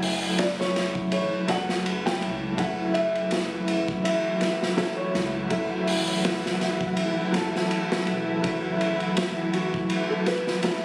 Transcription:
Already playing: sub bass F#1, clean electric guitar F#3 A3 C#4 E4, felt piano F#5
0.03 open hi-hat
0.23 ride
0.38 felt piano D5, snare, ride
0.60 felt piano C#5, snare
0.76 snare, ride
0.95 kick
1.12 sub bass A1, felt piano C#5, ride
1.48 sub bass F#1, clean electric guitar F#3 A3 C#4 F#4, felt piano F#5, snare, ride
1.69 snare
1.86 ride
2.05 clean electric guitar F#3 A3 C#4 E4, felt piano G5, snare
2.22 sub bass C#2, ride
2.57 sub bass F#1, string section E3 E4, clean electric guitar F#3 A3 C#4 E4, synth texture F#4, felt piano F#5, kick, ride
2.94 felt piano E5, ride
3.15 ride
3.31 snare, ride
3.68 ride
3.88 kick
4.04 felt piano E5, ride
4.41 snare, ride
4.63 snare
4.77 clean electric guitar F#3 A3 C#4 E4, felt piano A4, snare, ride
4.97 felt piano C#5
5.13 sub bass C#2, clean electric guitar F#3 A3 C#4 E4, snare, ride
5.49 sub bass F#1, clean electric guitar F#3 A3 C#4 E4, felt piano A4, kick, ride
5.87 open hi-hat
6.08 ride
6.25 snare, ride
6.46 snare
6.61 snare, ride
6.81 kick
6.97 sub bass A1, ride
7.33 sub bass F#1, clean electric guitar F#3 A3 C#4 A4, snare, ride
7.56 snare
7.71 ride
7.92 snare
8.07 sub bass E1, ride
8.42 sub bass F#1, clean electric guitar F#3 A3 C#4 E4, kick, ride
8.81 ride
9.00 ride
9.17 snare, ride
9.53 felt piano F#4, ride
9.74 kick
9.90 ride
10.10 felt piano A4
10.26 felt piano B4, snare, ride
10.47 snare
10.63 clean electric guitar F#3 A3 C#4 E4, snare, ride

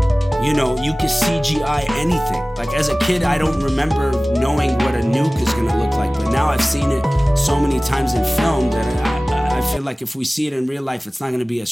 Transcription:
Already playing: 808-style bass F#2, grand piano B4 B5, downlifter
0.02 closed hi-hat
0.10 soft synth lead D5, kick, closed hi-hat
0.21 closed hi-hat
0.32 808-style bass D1, grand piano A4 A5, closed hi-hat
0.54 soft synth lead E5, closed hi-hat
0.66 closed hi-hat
0.77 soft synth lead F#5, closed hi-hat
0.99 808-style bass D1, grand piano F#4 F#5, soft synth lead D5, closed hi-hat
1.11 closed hi-hat
1.22 grand piano G#4 G#5, snare, clap, closed hi-hat
1.44 closed hi-hat
1.55 grand piano A4 A5, closed hi-hat
1.66 closed hi-hat
1.74 808-style bass D1, closed hi-hat
1.81 closed hi-hat
1.89 grand piano B4 B5, snare, clap, closed hi-hat
2.11 808-style bass D1, grand piano A4 A5, soft synth lead F#5, closed hi-hat
2.33 grand piano B4 B5, closed hi-hat
2.56 soft synth lead D5, closed hi-hat
2.63 closed hi-hat
2.68 grand piano C#5 C#6, closed hi-hat
2.79 closed hi-hat
2.90 808-style bass D2, grand piano D5 D6, closed hi-hat
3.01 snare, clap, closed hi-hat
3.06 808-style bass D1, closed hi-hat
3.16 closed hi-hat
3.23 808-style bass D1, grand piano C#5 C#6, closed hi-hat
3.46 808-style bass D1, grand piano D5 D6, closed hi-hat
3.53 808-style bass D1, closed hi-hat
3.60 closed hi-hat
3.68 808-style bass A1, closed hi-hat, open hi-hat
3.79 closed hi-hat
3.90 808-style bass C#2, string section C#3 E3 E4, grand piano G#4 G#5, closed hi-hat
4.13 soft synth lead C#5, closed hi-hat
4.24 closed hi-hat
4.35 soft synth lead E5, closed hi-hat
4.57 808-style bass C#2, grand piano F#4 F#5, soft synth lead C#5, closed hi-hat
4.69 closed hi-hat
4.79 grand piano G#4 G#5, snare, clap, closed hi-hat
5.02 808-style bass C#3, closed hi-hat
5.13 grand piano A4 A5, closed hi-hat
5.25 closed hi-hat
5.32 808-style bass C#2, closed hi-hat
5.40 closed hi-hat
5.47 grand piano B4 B5, snare, clap, closed hi-hat
5.69 808-style bass C#2, grand piano G#4 G#5, soft synth lead F#5, closed hi-hat
5.92 grand piano B4 B5, closed hi-hat
6.14 soft synth lead E5, closed hi-hat
6.20 closed hi-hat
6.25 grand piano C#5 C#6, closed hi-hat
6.31 closed hi-hat
6.37 808-style bass C#2, closed hi-hat
6.48 grand piano D5 D6
6.59 snare, clap, closed hi-hat
6.81 808-style bass C#2, grand piano C#5 C#6, closed hi-hat
7.04 808-style bass C#3, grand piano B4 B5, closed hi-hat
7.11 kick, closed hi-hat
7.19 closed hi-hat
7.26 soft synth lead D5, kick, closed hi-hat
7.37 closed hi-hat
7.48 808-style bass B1, string section D3 F#3 B3 F#4, grand piano A4 A5, closed hi-hat
7.71 soft synth lead E5, closed hi-hat
7.82 closed hi-hat
7.93 soft synth lead F#5, closed hi-hat
8.15 808-style bass B1, grand piano F#4 F#5, soft synth lead D5, closed hi-hat
8.27 closed hi-hat
8.38 grand piano G#4 G#5, snare, clap, closed hi-hat
8.60 closed hi-hat
8.72 grand piano A4 A5, closed hi-hat
8.83 closed hi-hat
8.90 808-style bass B1, closed hi-hat
8.98 closed hi-hat
9.05 grand piano B4 B5, snare, clap, closed hi-hat
9.28 808-style bass B1, grand piano A4 A5, soft synth lead F#5, closed hi-hat
9.50 grand piano B4 B5, closed hi-hat
9.72 soft synth lead D5, closed hi-hat

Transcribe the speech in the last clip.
you know you can CGI anything. Like as a kid, I don't remember knowing what a nuke is going to look like, but now I've seen it so many times in film that I I, I feel like if we see it in real life, it's not going to be as